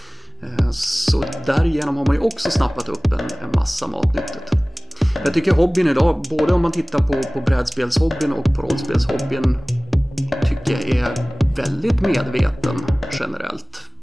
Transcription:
0.59 kick
0.83 closed hi-hat
0.98 closed hi-hat
1.08 kick
1.22 percussion blips
1.33 closed hi-hat
1.57 kick
1.82 closed hi-hat
2.06 kick
2.31 closed hi-hat
2.45 percussion blips
2.55 kick
2.80 closed hi-hat
2.95 closed hi-hat
3.05 kick
3.19 percussion blips
3.29 closed hi-hat
3.54 kick
3.79 closed hi-hat
4.03 kick
4.17 percussion blips
4.28 closed hi-hat
4.52 kick
4.77 closed hi-hat
4.91 closed hi-hat
5.01 kick
5.16 percussion blips
5.26 closed hi-hat
5.51 kick
5.75 closed hi-hat
6.00 kick
6.24 closed hi-hat
6.39 percussion blips
6.49 kick
6.73 closed hi-hat
6.88 closed hi-hat
6.98 kick
7.13 percussion blips
7.23 closed hi-hat
7.47 kick
7.72 closed hi-hat
7.96 kick
8.11 percussion blips
8.21 closed hi-hat
8.45 C#3, kick
8.70 C#3, closed hi-hat, percussion blips
8.85 closed hi-hat
8.95 B2, kick
9.09 percussion blips
9.19 C#3, closed hi-hat
9.44 C#3, kick
9.68 B2, closed hi-hat
9.93 C#3, kick
10.18 C#3, closed hi-hat
10.32 percussion blips
10.42 B2, kick
10.67 C#3, closed hi-hat, percussion blips
10.82 closed hi-hat
10.91 C#3, kick
11.06 percussion blips
11.16 B2, closed hi-hat
11.41 C#3, kick
11.65 C#3, closed hi-hat
11.90 B2, kick
12.04 percussion blips
12.14 C#3, closed hi-hat
12.39 C#3, kick
12.64 B2, closed hi-hat, percussion blips
12.78 closed hi-hat
12.88 C#3, kick
13.03 percussion blips
13.13 C#3, closed hi-hat

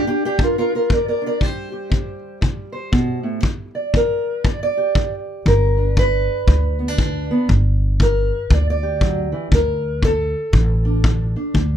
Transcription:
Already playing: G3
0.07 D4 G4
0.25 D4 G4
0.38 G3, kick
0.42 F4 A#4
0.58 F4 A#4
0.75 F4 A#4
0.90 G3 A#4 D5, kick
1.08 A#4 D5
1.22 D4
1.26 A#4 D5
1.40 C3 G3 G4 C5, kick
1.72 G4
1.90 C3, kick
2.41 C3, kick
2.72 C5
2.92 B2, kick
3.23 A2
3.43 G3, kick
3.75 D5
3.94 G3 A#4, kick
4.44 G3 D5, kick
4.63 D5
4.77 G4
4.95 G3, kick
5.46 G1 G2 A#4, kick
5.78 D4
5.97 G2 B4, kick
6.47 D2 G2, kick
6.79 B3
6.88 D4
6.98 G2, kick
7.31 B3
7.49 G1 G3, kick
8.00 G3 A#4, kick
8.50 D2 G3 D5, kick
8.70 D5
8.83 G4
9.01 F#3, kick
9.32 E3
9.51 D2 D3 A#4, kick
10.02 D3 A4, kick
10.53 A1 D3, kick
10.85 D4
11.04 D3, kick
11.36 D4
11.54 D2 D3, kick

